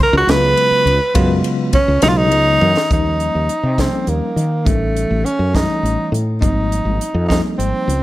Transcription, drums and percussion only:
0.00 ride
0.29 snare, ride
0.57 ride
0.87 ride
1.15 kick, ride
1.44 ride
1.73 kick, ride
2.02 snare, ride
2.32 ride
2.61 high tom
2.77 snare
2.91 kick, closed hi-hat
3.20 closed hi-hat
3.49 closed hi-hat
3.78 kick, snare, closed hi-hat
4.07 closed hi-hat
4.37 closed hi-hat
4.66 kick, closed hi-hat
4.97 closed hi-hat
5.26 closed hi-hat
5.55 kick, snare, closed hi-hat
5.86 closed hi-hat
6.14 closed hi-hat
6.42 kick, closed hi-hat
6.72 closed hi-hat
7.01 closed hi-hat
7.30 kick, snare, closed hi-hat
7.60 closed hi-hat
7.89 closed hi-hat

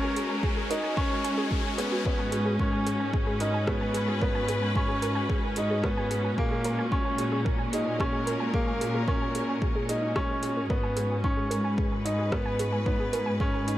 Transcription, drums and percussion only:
0.16 closed hi-hat
0.43 kick
0.71 closed hi-hat
0.97 kick
1.25 closed hi-hat
1.51 kick
1.78 closed hi-hat
2.05 kick
2.32 closed hi-hat
2.59 kick
2.87 closed hi-hat
3.13 kick
3.40 closed hi-hat
3.67 kick, cross-stick
3.94 closed hi-hat
4.21 kick
4.48 closed hi-hat
4.75 kick
5.02 closed hi-hat
5.30 kick
5.56 closed hi-hat
5.84 kick, cross-stick
6.11 closed hi-hat
6.38 kick
6.64 closed hi-hat
6.92 kick
7.18 closed hi-hat
7.46 kick
7.73 closed hi-hat
8.00 kick, cross-stick
8.27 closed hi-hat
8.54 kick
8.81 closed hi-hat
9.08 kick
9.35 closed hi-hat
9.62 kick
9.89 closed hi-hat
10.16 kick, cross-stick
10.43 closed hi-hat
10.70 kick
10.97 closed hi-hat
11.24 kick
11.51 closed hi-hat
11.78 kick
12.06 closed hi-hat
12.32 kick, cross-stick
12.59 closed hi-hat
12.86 kick
13.13 closed hi-hat
13.40 kick
13.68 closed hi-hat

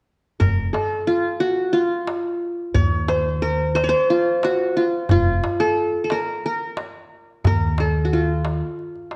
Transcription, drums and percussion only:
0.41 darbuka dum
0.74 darbuka tek
1.75 darbuka ka
2.08 darbuka tek
2.75 darbuka dum
3.09 darbuka tek
3.76 darbuka tek
4.10 darbuka ka
4.43 darbuka tek
5.09 darbuka dum
5.44 darbuka tek
6.10 darbuka tek
6.44 darbuka ka
6.77 darbuka tek
7.45 darbuka dum
7.78 darbuka tek
8.12 darbuka ka
8.44 darbuka tek
8.79 darbuka ka
8.95 darbuka ka
9.11 darbuka tek

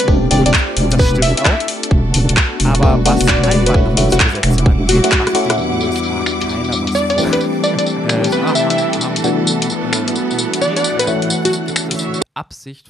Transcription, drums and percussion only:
0.08 kick
0.31 open hi-hat
0.46 closed hi-hat
0.54 kick, clap
0.77 open hi-hat
0.92 closed hi-hat
0.99 kick
1.22 open hi-hat
1.37 closed hi-hat
1.45 kick, clap
1.60 closed hi-hat
1.68 open hi-hat
1.83 closed hi-hat
1.91 kick
2.14 open hi-hat
2.29 closed hi-hat
2.37 kick, clap
2.60 open hi-hat
2.75 closed hi-hat
2.83 kick
3.06 open hi-hat
3.21 closed hi-hat
3.28 kick, clap
3.44 closed hi-hat
3.51 open hi-hat
3.66 closed hi-hat
3.74 kick
3.97 open hi-hat
4.12 closed hi-hat
4.20 kick, clap
4.35 closed hi-hat
4.43 finger snap, open hi-hat
4.58 closed hi-hat
4.66 kick
4.89 open hi-hat
5.04 closed hi-hat
5.12 kick, cross-stick, clap
5.27 cross-stick, closed hi-hat
5.35 open hi-hat
5.50 cross-stick, closed hi-hat
5.58 tambourine
5.81 tambourine
5.96 closed hi-hat, tambourine
6.03 tambourine
6.26 finger snap, tambourine
6.41 closed hi-hat, tambourine
6.49 tambourine
6.64 tambourine
6.72 tambourine
6.87 closed hi-hat, tambourine
6.95 tambourine
7.10 closed hi-hat, tambourine
7.18 tambourine
7.33 closed hi-hat, tambourine
7.41 tambourine
7.64 tambourine
7.79 closed hi-hat, tambourine
7.86 tambourine
8.09 finger snap, tambourine
8.24 closed hi-hat, tambourine
8.32 tambourine
8.47 tambourine
8.55 tambourine
8.70 closed hi-hat, tambourine
8.78 tambourine
8.93 closed hi-hat, tambourine
9.01 tambourine
9.16 closed hi-hat, tambourine
9.24 tambourine
9.47 tambourine
9.62 closed hi-hat, tambourine
9.70 tambourine
9.93 finger snap, tambourine
10.08 closed hi-hat, tambourine
10.16 tambourine
10.31 tambourine
10.38 tambourine
10.54 closed hi-hat, tambourine
10.61 tambourine
10.76 closed hi-hat, tambourine
10.84 tambourine
10.99 closed hi-hat, tambourine
11.07 tambourine
11.22 closed hi-hat
11.30 tambourine
11.45 closed hi-hat, tambourine
11.53 tambourine
11.68 tambourine
11.76 finger snap, tambourine
11.91 closed hi-hat, tambourine
11.99 tambourine
12.14 tambourine

